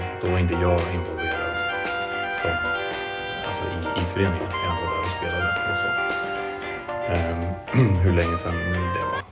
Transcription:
Already playing: G#1 D#3 G#3 C4 F#4 A#4
0.00 G#3 C4 F#4
0.13 muted clean electric guitar stroke
0.25 D#3 G#3 C4 F#4, kick, closed hi-hat
0.39 G#1, muted clean electric guitar stroke
0.52 C4 F#4 A#4, muted clean electric guitar stroke, closed hi-hat
0.65 G#3 C4 F#4
0.77 D#3 G#3 C4 F#4, kick, snare, closed hi-hat, tambourine
0.92 muted clean electric guitar stroke
1.04 muted clean electric guitar stroke, closed hi-hat
1.19 G5
1.31 G1 F3 G3 B3 D4 F4 G4 B4, kick, closed hi-hat
1.36 F5
1.45 muted clean electric guitar stroke
1.54 F5, muted clean electric guitar stroke
1.58 D2, closed hi-hat
1.71 B3 D4 F4 G4 B4 G5
1.84 muted clean electric guitar stroke, snare, closed hi-hat, tambourine
1.89 F5
1.98 G2, snare
2.07 F3 B3 F5
2.12 D4 G4, closed hi-hat
2.24 G5, muted clean electric guitar stroke
2.37 F3 B3 D4 G4, kick, closed hi-hat
2.42 F5
2.51 G1, muted clean electric guitar stroke
2.59 F5
2.63 D4 F4 B4, muted clean electric guitar stroke, closed hi-hat
2.76 D4 G4
2.81 B3
2.90 F1 F3 B3 D4 G4, kick, snare, closed hi-hat, tambourine
3.05 muted clean electric guitar stroke, muted fingered electric bass stroke
3.17 G1, muted clean electric guitar stroke, closed hi-hat
3.32 muted fingered electric bass stroke
3.43 C2 A#3 C4 D4 D#4 G4 A#4, kick, closed hi-hat
3.58 muted clean electric guitar stroke
3.70 A#1, muted clean electric guitar stroke, closed hi-hat
3.84 D4 D#4 G4 A#4
3.96 muted clean electric guitar stroke, muted fingered electric bass stroke, snare, closed hi-hat, tambourine
4.10 C2
4.22 A#3 D#4 G4, closed hi-hat
4.37 muted clean electric guitar stroke
4.50 A#3 D#4 G4, kick, closed hi-hat
4.54 C6
4.63 C2, muted clean electric guitar stroke
4.72 A#5
4.76 D4 D#4 A#4, muted clean electric guitar stroke, closed hi-hat
4.89 D#4 G4 C6
5.01 A#3 D#4 G4, kick, snare, closed hi-hat, tambourine
5.07 A#5
5.16 muted clean electric guitar stroke
5.23 G5
5.29 muted clean electric guitar stroke, closed hi-hat
5.42 F5
5.55 G1 F3 G3 B3 D4 F4 G4 B4, kick, closed hi-hat
5.69 muted clean electric guitar stroke
5.82 D2, muted clean electric guitar stroke, closed hi-hat
5.95 B3 D4 F4 G4
6.09 muted clean electric guitar stroke, snare, closed hi-hat, tambourine
6.23 G2, snare
6.35 F3 B3 D4 G4, kick, closed hi-hat
6.49 muted clean electric guitar stroke
6.61 F3 B3 D4 G4, kick, closed hi-hat
6.76 G1, muted clean electric guitar stroke
6.88 D4 F4 D5, muted clean electric guitar stroke, closed hi-hat
7.01 B3 D4 G4
7.14 G1 F3 B3 D4 G4 G5, kick, snare, closed hi-hat, tambourine
7.28 muted clean electric guitar stroke
7.41 B1, muted clean electric guitar stroke, closed hi-hat
7.67 C2 D#3 A#3 C4 D4 D#4 G4 A#4, kick, closed hi-hat
7.82 muted clean electric guitar stroke
7.94 A#1, muted clean electric guitar stroke, closed hi-hat
8.07 A#3 C4 D4 D#4 G4 A#4
8.21 muted clean electric guitar stroke, muted fingered electric bass stroke, snare, closed hi-hat, tambourine
8.26 D#5
8.35 C2
8.47 D#3 A#3 C4 G4, closed hi-hat
8.52 D5
8.61 muted clean electric guitar stroke
8.73 D#3 A#3 C4 G4, kick, closed hi-hat
8.79 C5
8.88 C2, muted clean electric guitar stroke
9.00 D4 D#4 A#4, muted clean electric guitar stroke, closed hi-hat
9.12 C4 G4 D5

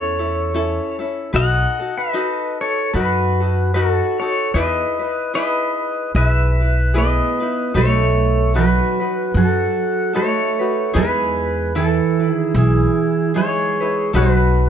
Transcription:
Already playing: E2 C#4 E4 A4 C#5
0.19 C#4 E4 A4
0.54 C#4 E4 A4
0.99 C#4 E4 A4
1.33 B1 D#4 F#4 A4 B4 F#5
1.37 D#5
1.79 D#4 F#4 A4
1.98 B4 D#5
2.13 D#4 F#4 A4 B4
2.61 A4 C#5
2.94 F#2 D#4 F#4 A4 B4
3.40 D#4 F#4 A4
3.74 D#4 F#4 A4 A#4 B4
3.92 A4
4.20 D#4 F#4 A4 C#5
4.54 E2 D#4 E4 G#4 B4 D#5
4.99 D#4 E4 B4
5.34 D#4 E4 G#4 B4 D#5
6.15 B1 E4 G#4 B4 D#5
6.27 E5
6.61 E4 B4
6.94 B3 E4 G#4 B4
6.98 D#5
7.40 D#4 E4 B4
7.74 B1 A3 D#4 F#4 A4 B4 C#5
8.54 F#3 D#4 F#4 A4 B4
9.00 D#4 F#4 B4
9.34 F#2 F#3 F#4 A4
10.13 A3 D#4 F#4 A4 B4 C#5
10.59 D#4 F#4 B4
10.94 E2 G#3 D#4 E4 G#4 B4
10.98 B4
11.75 E3 E4 A4 B4
12.20 E4 B4
12.28 D#3
12.33 G#4
12.54 B1 E3 E4 G#4
13.34 G#3 D#4 E4 G#4 B4 C#5
13.80 D#4 E4 B4
14.13 B1 F#3 D#4 F#4 A4 B4
14.18 B4

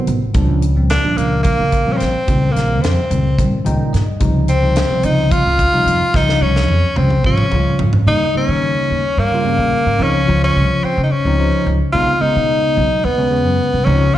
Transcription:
Already playing: C3 D#3 F#3 B3
0.07 A1, closed hi-hat
0.34 C#2 A#2 F3 G3 D4, kick, closed hi-hat
0.62 closed hi-hat
0.76 A#2 F3 G3 C4
0.90 D4, snare, closed hi-hat
1.04 A#2 F3 G3 D4, muted upright bass stroke
1.17 C#2 A#3, closed hi-hat
1.43 A#3, kick, closed hi-hat
1.60 C#2
1.72 kick, closed hi-hat
1.86 A#2 F3 G3 C4, muted upright bass stroke
1.93 C#4
1.97 C4, closed hi-hat
2.01 A#1, snare
2.27 C#2 A#2 D#3 G3 C4, kick, closed hi-hat
2.52 A#1 A#3
2.56 snare, closed hi-hat
2.81 F2 C4, snare, closed hi-hat
3.10 C#2 A#2 D#3 G3 C4, closed hi-hat
3.38 G2 A#2 D#3 G3 C4, kick, closed hi-hat
3.64 C#2 A#2 D#3 G3 D#4 G5, closed hi-hat
3.93 G2 D#5, snare, closed hi-hat
4.20 C#2 C3 F3 G3 D#4, kick, closed hi-hat
4.48 C4, closed hi-hat
4.61 C3 F3 G3 D#4
4.76 snare, closed hi-hat
4.90 C3 F3 G3 C4, muted upright bass stroke
5.03 C#2 D#4, closed hi-hat
5.31 F4, kick, closed hi-hat
5.46 C#2
5.59 kick, closed hi-hat
5.72 C3 F3 G3 D#4, muted upright bass stroke
5.86 F2, closed hi-hat
6.14 C#2 C#3 F3 G3 D#4, kick, snare
6.29 snare
6.41 C2 C#4
6.56 snare
6.68 F2, high tom
6.96 C#2 C3 F3 G3 C4 C#4, mid tom
7.10 mid tom
7.24 G#1 C3 F3 G3 C#4 F4, kick
7.38 mid tom
7.52 C#2 C#3 F3 G3 F4, mid tom
7.79 G#1, floor tom
7.93 floor tom
8.07 D#2 C#3 G3 A#3 D#4
8.34 C#3 G3 A#3 C#4 D#4, muted upright bass stroke
8.48 D#3
8.90 D#2
9.17 G2 A#3
9.32 C#3 G3 A#3 F4
9.44 C#3 G3 A#3 C#4
9.58 A#1
9.86 G#2
9.99 C#2 C#3 F3 C4 C#4 D#4
10.25 C#2 C#3 F3 F4 C5
10.44 C#4
10.56 C2
10.83 C4, muted upright bass stroke
10.97 C#3
11.03 D#4
11.11 C#4, muted upright bass stroke
11.25 C#2 C#3 F3 C4 D#4
11.38 C#3 F3 D#4 C5
11.66 C#2
11.93 B1 C#3 G#3 B3 D#4 F4
12.20 C#3 G#3 B3 D#4, muted upright bass stroke
12.36 B2
12.77 B1
13.04 D#2 B3
13.18 C#3 G#3 B3 C#4
13.31 C#3 G#3 B3 C#4
13.45 F#2
13.74 C2
13.85 C#2 C#3 F3 C4 C#4 D#4
14.13 C#2 C#3 F3 C4 F4

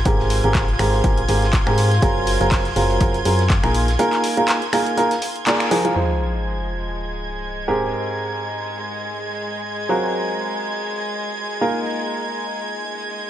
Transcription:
Already playing: F4 G#6
0.05 G#1 G#2 C4 G4 G#4 A#4, kick, closed hi-hat
0.19 snare
0.30 snare, closed hi-hat, open hi-hat
0.44 G#1 G#2 C4 G4 G#4 A#4, closed hi-hat
0.55 kick, snare, clap, closed hi-hat
0.68 closed hi-hat
0.79 G#1 G#2 C4 G4 G#4 A#4, finger snap, closed hi-hat, open hi-hat
1.04 G#1 G#2 C4 G4 G#4 A#4, kick, closed hi-hat
1.18 closed hi-hat
1.28 G#1 G#2 C4 G4 G#4 A#4, closed hi-hat, open hi-hat
1.42 snare, closed hi-hat
1.53 kick, snare, clap, closed hi-hat
1.67 G#2 C4 G4 G#4 A#4, finger snap
1.78 closed hi-hat, open hi-hat
1.91 snare, closed hi-hat
2.02 F#1 F#3 C4 F4 G#4 A#4, kick, closed hi-hat
2.27 snare, closed hi-hat, open hi-hat
2.41 F#1 F#3 C4 F4 G#4 A#4, closed hi-hat
2.52 kick, snare, clap, closed hi-hat, open hi-hat
2.65 closed hi-hat
2.76 F#1 F#3 C4 F4 G#4 A#4, closed hi-hat, open hi-hat
2.90 closed hi-hat
3.00 F#1 F#3 C4 F4 G#4 A#4, kick, closed hi-hat
3.14 closed hi-hat
3.25 F#2 F#3 C4 F4 G#4 A#4, closed hi-hat, open hi-hat
3.39 snare, closed hi-hat
3.50 kick, snare, clap, closed hi-hat
3.63 A#1 A#3 D#4 F4 G#4 A#4, finger snap, closed hi-hat
3.74 closed hi-hat, open hi-hat
3.88 snare, closed hi-hat
3.99 A#3 D#4 F4 G#4 A#4, closed hi-hat
4.12 snare, clap, closed hi-hat
4.24 snare, closed hi-hat, open hi-hat
4.37 A#3 D#4 F4 G#4 A#4, closed hi-hat
4.48 snare, clap, closed hi-hat
4.62 closed hi-hat
4.73 A#3 D#4 F4 G#4 A#4, finger snap, closed hi-hat, open hi-hat
4.86 closed hi-hat
4.97 A#3 D#4 F4 G#4 A#4, closed hi-hat
5.11 snare, closed hi-hat
5.22 closed hi-hat, open hi-hat
5.36 closed hi-hat
5.46 A#3 D#4 F4 G#4 D5, snare, clap, closed hi-hat
5.60 finger snap, closed hi-hat
5.71 F3 D#4 F4 G#4 A#4, open hi-hat
5.85 F3 D#4 F4 G#4 A#4, closed hi-hat
5.96 F3 G#3 D#4 F4 G#4 C5 G#6, sub drop
7.68 G#2 C4 G4 G#4 A#4
9.89 F#3 C4 F4 F#4 G#4 A#4
11.61 A#3 D#4 F4 G#4 A#4

